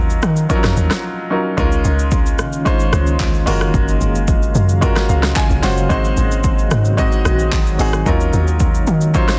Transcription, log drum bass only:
Already playing: D#2
0.23 D#3
0.64 F2
0.77 D#2
1.58 C#2
1.85 C#2
2.39 C#3
2.93 C#2
3.47 F#1
3.74 F#1
4.01 F#1
4.55 F#2
5.09 C#2
5.50 A#1
5.63 F#1
5.90 G#1
6.17 G#1
6.71 G#2
7.25 A#1
7.79 G#1
8.06 D#2
8.33 D#2
8.87 D#3

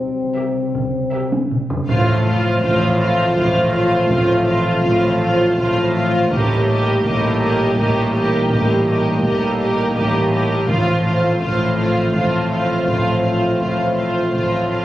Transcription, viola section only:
0.37 G4
1.14 G4
1.90 F4
2.27 F4
2.64 F4
3.00 F4
3.36 F4
3.74 F4
4.11 F4
4.48 F4
4.85 F4
5.21 F4
5.58 F4
5.95 F4
6.32 G4
6.69 G4
7.05 G4
7.41 G4
7.78 G4
8.15 G4
8.51 G4
8.87 G4
9.24 G4
9.60 G4
9.96 G4
10.33 G4
10.69 F4
11.06 F4
11.42 F4
11.77 F4
12.14 F4
12.51 F4
12.88 F4
13.24 F4
13.60 F4
13.97 F4
14.34 F4
14.71 F4

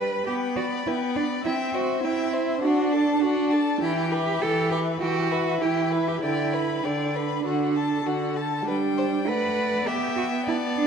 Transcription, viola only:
Already playing: G3
0.27 B3
0.86 B3
1.45 C4
2.03 C4
2.62 D4
3.22 D4
3.81 E3
4.42 E3
5.01 E3
5.61 E3
6.22 D3
6.84 D3
7.44 D3
8.05 D3
8.66 G3
9.27 A3
9.87 B3

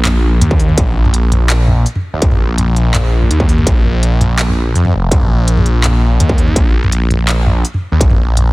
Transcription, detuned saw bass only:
Already playing: A#1
0.41 D#2
0.78 A#1
2.14 D#2
2.22 A#1
3.31 D#2
3.67 A#1
4.75 F2
4.93 F1
5.11 A#1
6.20 D#2
6.56 A#1
7.92 D#2
8.01 A#1

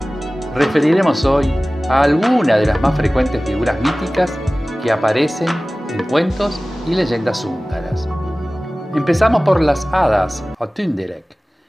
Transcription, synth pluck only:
Already playing: A3
0.21 E5
0.62 A3
1.02 E4
1.43 C#5
1.83 F#5
2.24 C#4
2.65 D4
3.05 C#4
3.46 C#5
3.86 C#4
4.27 D4
4.68 B3
5.08 F#5
5.49 B3
5.89 F#4

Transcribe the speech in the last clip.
Referiremos hoy a alguna de las más frecuentes figuras míticas que aparecen en cuentos y leyendas húngaras. Empezamos por las hadas o Tünderek,